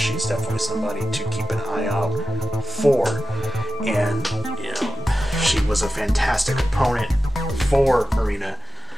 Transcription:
0.00 0.14 A2 loud
0.00 4.56 A4 medium
0.00 4.56 E5 medium
0.00 2.49 C6 medium
0.12 0.19 G3 loud
0.12 shaker soft
0.24 0.35 A2 medium
0.38 0.44 A2 medium
0.38 shaker medium
0.49 0.57 A2 loud
0.49 shaker medium
0.64 shaker soft
0.75 0.86 A3 medium
0.89 shaker medium
1.00 1.15 A2 medium
1.00 shaker medium
1.14 1.18 G3 medium
1.14 shaker soft
1.26 1.37 A2 medium
1.39 1.46 A2 medium
1.39 shaker medium
1.51 1.59 A2 medium
1.51 shaker medium
1.66 shaker soft
1.76 1.88 A3 medium
1.90 2.17 A2 loud
1.90 shaker medium
2.03 shaker medium
2.15 2.22 G3 loud
2.15 shaker soft
2.27 2.39 A2 medium
2.34 4.56 D6 medium
2.41 2.47 A2 medium
2.41 shaker medium
2.53 2.60 A2 loud
2.53 shaker medium
2.67 shaker soft
2.78 2.89 A3 medium
2.93 shaker medium
3.04 3.19 A2 medium
3.04 shaker medium
3.17 3.21 G3 medium
3.17 shaker soft
3.29 3.40 A2 medium
3.43 3.49 A2 medium
3.43 shaker medium
3.54 3.62 A2 loud
3.54 shaker medium
3.69 shaker soft
3.80 3.91 A3 medium
3.94 4.21 A2 loud
3.94 shaker medium
4.06 shaker medium
4.19 4.25 G3 loud
4.19 shaker soft
4.31 4.42 A2 medium
4.44 4.54 C4 loud
4.44 shaker medium
4.82 snare medium
5.07 5.11 A2 loud
5.07 kick loud
5.07 closed hi-hat loud
5.07 cowbell medium
5.07 crash loud
5.07 shaker medium
5.21 5.25 D3 medium
5.21 closed hi-hat soft
5.21 shaker soft
5.32 5.48 E3 loud
5.32 open hi-hat loud
5.46 5.59 A1 loud
5.46 cross-stick medium
5.46 closed hi-hat soft
5.46 cowbell medium
5.46 shaker medium
5.57 5.85 E3 medium
5.57 kick loud
5.57 clap loud
5.57 closed hi-hat loud
5.57 shaker medium
5.71 closed hi-hat soft
5.71 shaker soft
5.83 5.88 G3 medium
5.83 open hi-hat loud
5.83 cowbell medium
5.97 closed hi-hat soft
5.97 shaker medium
6.08 6.13 A3 medium
6.08 kick loud
6.08 closed hi-hat loud
6.08 shaker medium
6.22 closed hi-hat soft
6.22 cowbell medium
6.22 shaker soft
6.34 open hi-hat loud
6.48 6.61 C3 loud
6.48 cross-stick medium
6.48 closed hi-hat soft
6.48 shaker medium
6.59 6.67 E3 medium
6.59 kick loud
6.59 clap loud
6.59 closed hi-hat loud
6.59 cowbell medium
6.59 shaker medium
6.73 6.86 G2 loud
6.73 closed hi-hat soft
6.73 shaker soft
6.85 6.89 G3 medium
6.85 open hi-hat loud
6.99 7.02 A2 medium
6.99 closed hi-hat soft
6.99 cowbell medium
6.99 shaker medium
7.10 7.15 A2 loud
7.10 kick loud
7.10 closed hi-hat loud
7.10 shaker medium
7.24 7.28 D3 medium
7.24 closed hi-hat soft
7.24 shaker soft
7.36 7.51 E3 loud
7.36 open hi-hat loud
7.36 cowbell medium
7.49 7.62 A1 loud
7.49 cross-stick medium
7.49 open hi-hat medium
7.49 shaker medium
7.61 7.88 E3 medium
7.61 kick loud
7.61 clap loud
7.61 closed hi-hat medium
7.61 shaker medium
7.75 closed hi-hat soft
7.75 cowbell medium
7.75 shaker soft
7.86 7.91 G3 medium
7.86 open hi-hat loud
8.00 closed hi-hat soft
8.00 shaker medium
8.12 8.16 A3 medium
8.12 kick loud
8.12 closed hi-hat loud
8.12 cowbell medium
8.12 shaker medium
8.26 closed hi-hat soft
8.26 shaker soft

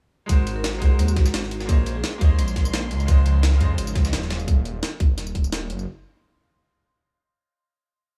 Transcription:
0.26 0.80 G#1 loud
0.26 0.77 G#3 medium
0.26 1.67 G#3 medium
0.26 1.67 C4 medium
0.26 0.78 D#4 medium
0.26 0.80 F#4 medium
0.26 1.68 F#4 medium
0.26 1.67 A#4 medium
0.26 kick loud
0.26 closed hi-hat medium
0.26 ride medium
0.26 tambourine soft
0.31 0.80 A#4 medium
0.31 0.81 C5 loud
0.47 closed hi-hat medium
0.47 ride medium
0.47 tambourine soft
0.56 0.80 A#4 medium
0.64 snare loud
0.64 closed hi-hat loud
0.64 ride medium
0.64 tambourine medium
0.73 snare medium
0.78 0.97 C2 medium
0.78 1.65 G#3 loud
0.78 1.66 D#4 medium
0.78 1.67 F#4 medium
0.78 1.06 G#4 medium
0.78 kick medium
0.78 closed hi-hat medium
0.78 ride medium
0.83 1.68 A#4 medium
0.83 1.68 C5 loud
0.99 1.18 D#2 medium
0.99 closed hi-hat loud
0.99 ride medium
0.99 tambourine medium
1.08 1.29 F#4 medium
1.08 ride soft
1.08 tambourine medium
1.17 1.25 G#1 medium
1.17 kick loud
1.17 snare soft
1.17 closed hi-hat medium
1.17 ride medium
1.26 snare medium
1.26 tambourine medium
1.34 1.68 G#1 medium
1.34 snare loud
1.34 closed hi-hat loud
1.34 ride medium
1.34 tambourine medium
1.43 snare soft
1.51 closed hi-hat medium
1.51 ride medium
1.60 snare medium
1.60 tambourine soft
1.66 2.02 A#1 medium
1.66 3.07 G#3 medium
1.66 2.17 A#3 medium
1.66 4.45 C#4 medium
1.66 4.28 D#4 medium
1.66 2.18 F4 medium
1.66 2.19 G#4 medium
1.66 2.19 C5 medium
1.66 4.28 C6 medium
1.66 kick loud
1.66 closed hi-hat loud
1.66 ride medium
1.66 tambourine soft
1.71 2.20 C#5 medium
1.71 2.21 D#5 loud
1.86 closed hi-hat medium
1.86 ride medium
1.86 tambourine soft
1.95 2.21 G#4 medium
2.04 snare loud
2.04 closed hi-hat loud
2.04 ride medium
2.04 tambourine soft
2.13 ride soft
2.18 2.40 D#2 medium
2.18 3.05 A#3 loud
2.18 3.06 F4 medium
2.18 3.06 G#4 medium
2.18 3.07 C5 medium
2.18 kick loud
2.18 closed hi-hat medium
2.18 ride medium
2.23 3.07 C#5 medium
2.23 3.08 D#5 loud
2.39 2.92 A#1 medium
2.39 closed hi-hat loud
2.39 ride medium
2.39 tambourine medium
2.48 tambourine medium
2.56 kick medium
2.56 snare soft
2.56 closed hi-hat medium
2.56 ride medium
2.65 ride soft
2.65 tambourine medium
2.73 snare loud
2.73 closed hi-hat loud
2.73 ride medium
2.73 tambourine medium
2.83 ride soft
2.91 3.07 C#2 medium
2.91 closed hi-hat medium
2.91 ride medium
3.00 ride soft
3.00 tambourine soft
3.05 3.59 C#2 loud
3.05 3.56 C#3 medium
3.05 4.29 F3 medium
3.05 3.58 G#3 medium
3.05 3.59 F4 medium
3.05 kick loud
3.05 closed hi-hat medium
3.05 ride medium
3.05 tambourine soft
3.10 3.59 C5 medium
3.10 3.60 D#5 loud
3.26 closed hi-hat medium
3.26 ride medium
3.26 tambourine soft
3.43 snare loud
3.43 closed hi-hat loud
3.43 ride medium
3.43 tambourine soft
3.52 snare medium
3.58 3.76 F2 medium
3.58 4.28 C#3 loud
3.58 4.29 G#3 medium
3.58 4.30 F4 medium
3.58 kick medium
3.58 closed hi-hat medium
3.58 ride medium
3.62 4.30 C5 medium
3.62 4.31 D#5 loud
3.78 3.97 G#1 medium
3.78 closed hi-hat loud
3.78 ride medium
3.78 tambourine medium
3.87 ride soft
3.87 tambourine medium
3.95 4.14 C#2 medium
3.95 kick loud
3.95 snare soft
3.95 closed hi-hat medium
3.95 ride medium
4.05 snare medium
4.05 tambourine medium
4.13 4.81 D#1 medium
4.13 snare loud
4.13 closed hi-hat loud
4.13 ride medium
4.13 tambourine medium
4.22 snare soft
4.30 4.48 F#3 medium
4.30 4.48 F4 medium
4.30 4.48 G#4 medium
4.30 snare loud
4.30 closed hi-hat medium
4.30 ride medium
4.40 ride soft
4.40 tambourine soft
4.48 kick loud
4.48 closed hi-hat medium
4.48 tambourine soft
4.65 closed hi-hat medium
4.65 tambourine soft
4.83 snare loud
4.83 closed hi-hat medium
4.83 tambourine soft
5.00 5.19 G#1 medium
5.00 kick loud
5.00 closed hi-hat medium
5.18 5.71 D#1 medium
5.18 snare soft
5.18 closed hi-hat medium
5.18 tambourine soft
5.27 tambourine medium
5.35 kick medium
5.35 closed hi-hat medium
5.44 tambourine medium
5.52 snare loud
5.52 closed hi-hat medium
5.52 tambourine soft
5.70 5.86 F#1 medium
5.70 closed hi-hat medium
5.79 tambourine soft

